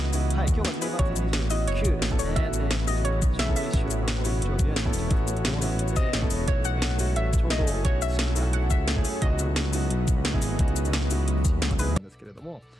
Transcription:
Already playing: analog synth bass C#2, ambient pad E3 F#4 B4 D#5, grand piano B3 D#4 E4 F#4 G#4
0.12 analog synth bass C#2, grand piano B3 D#4 E4 F#4, open hi-hat, shaker
0.30 closed hi-hat
0.48 analog synth bass D#2, kick, closed hi-hat, shaker
0.65 snare, closed hi-hat
0.74 closed hi-hat
0.81 grand piano B3 D#4 E4 G#4, synth pluck B4, open hi-hat, shaker
0.98 analog synth bass A1, grand piano B3 C#4 E4 F#4, ambient pad B4 C#5, synth pluck C#5, kick, closed hi-hat
1.16 closed hi-hat, shaker
1.33 snare, closed hi-hat
1.49 grand piano B3 C#4 E4 F#4, synth pluck D#5, open hi-hat, shaker
1.67 analog synth bass F#1, synth pluck C#5, closed hi-hat
1.85 kick, closed hi-hat, shaker
1.94 analog synth bass A1
2.02 snare, closed hi-hat
2.10 grand piano B3 C#4 E4 A4, kick
2.19 analog synth bass E1, synth pluck C#5, open hi-hat, shaker
2.35 analog synth bass A1, grand piano B3 C#4 E4 F#4, synth pluck E5, kick, closed hi-hat
2.54 closed hi-hat, shaker
2.71 snare, closed hi-hat
2.87 analog synth bass A1, grand piano B3 C#4 E4 F#4, synth pluck D#5, open hi-hat, shaker
3.04 synth pluck C#5, closed hi-hat
3.22 analog synth bass B1, kick, closed hi-hat, shaker
3.39 synth pluck E5, snare, closed hi-hat
3.48 grand piano B3 C#4 E4 A4, kick
3.56 synth pluck E5, open hi-hat, shaker
3.72 analog synth bass A1, grand piano B3 C#4 E4 F#4, kick, closed hi-hat
3.91 closed hi-hat, shaker
4.08 snare, closed hi-hat
4.24 grand piano B3 C#4 E4 F#4, open hi-hat, shaker
4.42 analog synth bass F#1, closed hi-hat
4.59 kick, closed hi-hat, shaker
4.68 analog synth bass A1
4.76 snare, closed hi-hat
4.85 grand piano B3 C#4 E4 A4, kick
4.93 analog synth bass E1, open hi-hat, shaker
5.10 analog synth bass A1, grand piano B3 C#4 E4 F#4, kick, closed hi-hat
5.28 closed hi-hat, shaker
5.37 closed hi-hat
5.45 snare, closed hi-hat
5.61 analog synth bass A1, grand piano B3 C#4 E4 F#4, open hi-hat, shaker
5.79 closed hi-hat
5.88 shaker
5.96 synth pluck D#5, kick, closed hi-hat, shaker
6.13 analog synth bass A1, snare, closed hi-hat
6.21 grand piano B3 C#4 E4 A4, kick
6.30 analog synth bass E1, open hi-hat, shaker
6.46 analog synth bass B1, grand piano A3 C#4 E4 F#4, ambient pad E4 F#4 A4, synth pluck C#5, kick, closed hi-hat
6.65 synth pluck F#5, closed hi-hat, shaker
6.82 snare, closed hi-hat
6.98 grand piano A3 C#4 E4 F#4, open hi-hat, shaker
7.16 analog synth bass A1, synth pluck E5, closed hi-hat
7.33 kick, closed hi-hat, shaker
7.42 analog synth bass B1
7.50 synth pluck D#5, snare, closed hi-hat
7.59 grand piano A3 C#4 E4 G#4, kick
7.67 analog synth bass F#1, open hi-hat, shaker
7.84 analog synth bass B1, grand piano A3 C#4 E4 F#4, synth pluck C#5, kick, closed hi-hat
8.02 synth pluck E5, closed hi-hat, shaker
8.19 snare, closed hi-hat
8.35 analog synth bass B1, grand piano A3 C#4 E4 F#4, open hi-hat, shaker
8.53 synth pluck F#5, closed hi-hat
8.70 analog synth bass C#2, synth pluck E5, kick, closed hi-hat, shaker
8.88 snare, closed hi-hat
8.96 grand piano A3 C#4 E4 G#4, kick
9.05 open hi-hat, shaker
9.21 analog synth bass C#2, ambient pad F#3 B4 D#5, grand piano B3 D#4 E4 F#4, synth pluck D#5, kick, closed hi-hat
9.39 closed hi-hat, shaker
9.56 snare, closed hi-hat
9.72 grand piano B3 D#4 E4 F#4, open hi-hat, shaker
9.90 analog synth bass B1, closed hi-hat
10.08 kick, closed hi-hat, shaker
10.16 analog synth bass C#2
10.25 snare, closed hi-hat
10.33 grand piano B3 D#4 E4 G#4, kick
10.42 analog synth bass G#1, open hi-hat, shaker
10.58 analog synth bass C#2, grand piano B3 D#4 E4 F#4, kick, closed hi-hat
10.68 closed hi-hat
10.76 closed hi-hat, shaker
10.85 closed hi-hat, shaker
10.93 snare, closed hi-hat
11.09 analog synth bass C#2, grand piano B3 D#4 E4 F#4, open hi-hat, shaker
11.28 closed hi-hat
11.45 analog synth bass D#2, kick, closed hi-hat, shaker
11.62 analog synth bass C#2, snare, closed hi-hat
11.71 kick, closed hi-hat
11.79 grand piano B3 D#4 E4 G#4, synth pluck B4, open hi-hat, shaker
11.88 analog synth bass D#2

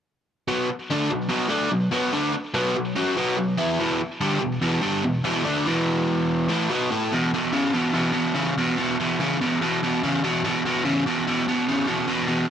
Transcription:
0.48 overdriven electric guitar B2 F#3 B3
0.70 muted overdriven electric guitar stroke
0.90 overdriven electric guitar D3 A3 D4
1.11 overdriven electric guitar B2 F#3
1.29 overdriven electric guitar B2 F#3 B3
1.49 overdriven electric guitar D3 A3 D4
1.71 overdriven electric guitar B2 F#3
1.91 overdriven electric guitar B2 F#3 B3
2.12 overdriven electric guitar D3 A3 D4
2.34 muted overdriven electric guitar stroke
2.54 overdriven electric guitar B2 F#3 B3
2.75 overdriven electric guitar B2 F#3
2.96 overdriven electric guitar F#3 C#4 F#4
3.17 overdriven electric guitar B2 F#3 B3
3.38 overdriven electric guitar B2 F#3
3.58 overdriven electric guitar E3 B3 E4
3.80 overdriven electric guitar E2 B2 E3
4.00 muted overdriven electric guitar stroke
4.21 overdriven electric guitar G2 D3 G3
4.40 overdriven electric guitar E2 B2
4.62 overdriven electric guitar E2 B2 E3
4.81 overdriven electric guitar G2 D3 G3
5.04 overdriven electric guitar E2 B2
5.24 overdriven electric guitar E2 B2 E3
5.44 overdriven electric guitar D3 A3 D4
5.65 overdriven electric guitar E2 B2 E3
6.49 overdriven electric guitar A2 E3 A3
6.70 overdriven electric guitar B2 F#3 B3
6.91 overdriven electric guitar A3 E4 A4
7.12 overdriven electric guitar E2 B2
7.34 overdriven electric guitar E2 B2
7.52 overdriven electric guitar E2 C#3
7.73 overdriven electric guitar E2 B2
7.94 overdriven electric guitar E2 B2
8.13 overdriven electric guitar E2 B2
8.35 overdriven electric guitar E2 C#3
8.58 overdriven electric guitar E2 B2
8.77 overdriven electric guitar E2 B2
9.00 overdriven electric guitar E2 B2
9.20 overdriven electric guitar E2 C#3
9.41 overdriven electric guitar E2 B2
9.61 overdriven electric guitar E2 B2
9.83 overdriven electric guitar E2 B2
10.03 overdriven electric guitar E2 C#3
10.24 overdriven electric guitar E2 B2
10.44 overdriven electric guitar E2 B2
10.66 overdriven electric guitar E2 B2
10.85 overdriven electric guitar E2 C#3
11.06 overdriven electric guitar E2 B2
11.27 overdriven electric guitar E2 B2
11.48 overdriven electric guitar E2 B2
11.68 overdriven electric guitar E2 C#3
11.86 overdriven electric guitar E2 B2
12.08 overdriven electric guitar E2 B2
12.28 overdriven electric guitar E2 B2

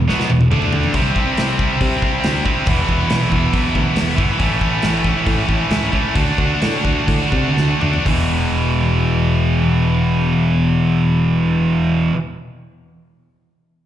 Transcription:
0.08 picked electric bass B1, distorted electric guitar B2 F#3 B3, snare
0.20 snare
0.29 picked electric bass E1, distorted electric guitar E2 B2, high tom
0.41 high tom
0.51 picked electric bass D2, distorted electric guitar D3 A3 D4, mid tom
0.62 mid tom
0.73 floor tom
0.84 floor tom
0.93 picked electric bass C2, distorted electric guitar C3 G3 C4 E4, kick, open hi-hat
1.02 distorted electric guitar C4 E4
1.11 distorted electric guitar C4 E4
1.16 distorted electric guitar C4, kick
1.20 distorted electric guitar E4
1.27 distorted electric guitar C4 E4
1.34 distorted electric guitar C4 E4, snare, open hi-hat
1.39 picked electric bass C2, distorted electric guitar C4 E4
1.50 distorted electric guitar C4 E4
1.58 distorted electric guitar C4 E4, kick
1.65 distorted electric guitar C4 E4
1.73 distorted electric guitar C4 E4
1.81 picked electric bass C3, distorted electric guitar C4 E4, kick, open hi-hat
1.89 distorted electric guitar C4 E4
1.96 distorted electric guitar C4 E4
2.02 picked electric bass C2, distorted electric guitar C4 E4, kick
2.12 distorted electric guitar C4 E4
2.20 distorted electric guitar C4 E4, open hi-hat
2.24 picked electric bass D2, distorted electric guitar C4, snare
2.28 distorted electric guitar E4
2.36 distorted electric guitar C4 E4
2.43 distorted electric guitar G3 C4 E4, kick
2.49 distorted electric guitar C3 C4
2.53 distorted electric guitar E4
2.59 distorted electric guitar C4 E4
2.67 picked electric bass E1, distorted electric guitar E2 B2 B3 E4, kick, open hi-hat
2.71 distorted electric guitar E3
2.75 distorted electric guitar B3 E4
2.83 distorted electric guitar B3 E4
2.89 picked electric bass E1, distorted electric guitar B3 E4, kick
2.99 distorted electric guitar B3 E4
3.07 distorted electric guitar B3 E4, snare, open hi-hat
3.12 picked electric bass B1, distorted electric guitar B3 E4
3.23 distorted electric guitar B3 E4
3.29 picked electric bass E1, distorted electric guitar B3 E4, kick
3.38 distorted electric guitar B3 E4
3.45 distorted electric guitar B3 E4
3.52 picked electric bass B1, distorted electric guitar B3 E4, kick, open hi-hat
3.62 distorted electric guitar B3 E4
3.69 distorted electric guitar B3 E4
3.75 picked electric bass D2, distorted electric guitar B3 E4, kick
3.84 distorted electric guitar B3 E4
3.92 distorted electric guitar B3 E4
3.96 picked electric bass E1, distorted electric guitar E4, snare, open hi-hat
4.01 distorted electric guitar B3
4.08 distorted electric guitar B3 E4
4.16 picked electric bass G1, distorted electric guitar E3 B3 E4, kick
4.20 distorted electric guitar E2 B2
4.24 distorted electric guitar B3 E4
4.32 distorted electric guitar B3 E4
4.39 picked electric bass A1, distorted electric guitar A2 E3 C#4 E4, kick, open hi-hat
4.43 distorted electric guitar A3 C#4
4.48 distorted electric guitar E4
4.54 distorted electric guitar C#4 E4
4.61 distorted electric guitar C#4 E4, kick
4.69 distorted electric guitar C#4 E4
4.78 distorted electric guitar C#4 E4
4.82 picked electric bass A1, distorted electric guitar C#4, snare, open hi-hat
4.87 distorted electric guitar E4
4.92 distorted electric guitar C#4 E4
5.00 distorted electric guitar C#4 E4
5.04 distorted electric guitar C#4, kick
5.09 distorted electric guitar E4
5.16 distorted electric guitar C#4 E4
5.22 distorted electric guitar C#4 E4, open hi-hat
5.27 picked electric bass A2, distorted electric guitar C#4, kick
5.32 distorted electric guitar E4
5.38 distorted electric guitar C#4 E4
5.46 picked electric bass A1, distorted electric guitar C#4 E4, kick
5.53 distorted electric guitar C#4 E4
5.61 distorted electric guitar C#4 E4
5.68 picked electric bass C#2, distorted electric guitar C#4 E4, snare, open hi-hat
5.77 distorted electric guitar C#4 E4
5.84 distorted electric guitar C#4 E4
5.91 distorted electric guitar A2 E3 A3 C#4 E4, kick
5.99 distorted electric guitar C#4 E4
6.08 distorted electric guitar C#4 E4
6.13 picked electric bass D2, distorted electric guitar D3 A3 D4 F#4, kick, open hi-hat
6.22 distorted electric guitar D4 F#4
6.30 distorted electric guitar D4 F#4
6.37 picked electric bass D2, distorted electric guitar D4 F#4, kick
6.45 distorted electric guitar D4 F#4
6.53 distorted electric guitar D4 F#4
6.60 picked electric bass A2, distorted electric guitar D4 F#4, snare, open hi-hat
6.68 distorted electric guitar D4 F#4
6.76 distorted electric guitar D4 F#4
6.84 picked electric bass D2, distorted electric guitar D4 F#4, kick
6.91 distorted electric guitar D4 F#4
6.99 distorted electric guitar D4 F#4
7.07 picked electric bass A2, distorted electric guitar D4 F#4, kick, open hi-hat
7.14 distorted electric guitar D4 F#4
7.21 distorted electric guitar D4 F#4
7.30 picked electric bass C3, distorted electric guitar D4 F#4, kick
7.38 distorted electric guitar D4 F#4
7.45 distorted electric guitar D4 F#4
7.52 distorted electric guitar D4 F#4
7.57 picked electric bass D2, distorted electric guitar D4 F#4, snare
7.68 distorted electric guitar D4 F#4
7.76 distorted electric guitar D4 F#4
7.80 picked electric bass D2, distorted electric guitar D3 A3 D4, mid tom
7.85 distorted electric guitar F#4
7.92 distorted electric guitar D4 F#4, floor tom
7.98 distorted electric guitar D4 F#4
8.05 picked electric bass E1, distorted electric guitar E2 B2 E3, kick, open hi-hat
8.09 distorted electric guitar E3

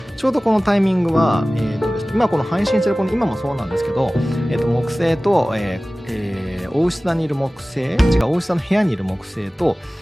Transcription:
Already playing: felt piano C#5 D#5
1.14 felt piano A#2 D3 A3 F4
1.82 felt piano A4
2.67 felt piano C5
3.71 felt piano A#4
4.14 felt piano B2 D#3 A#3
4.55 felt piano A#4
7.98 upright bass A#1, felt piano F3 A#3 C4, upright piano A#4, kick, closed hi-hat
8.03 felt piano D3 A#4

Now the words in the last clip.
ちょうどこのタイミングは、えっ、とですね、今この配信してるこの今もそうなんですけど、えっ、と、木星と、えーえー、大牛座にいる木星、違う、大牛座の部屋にいる木星と、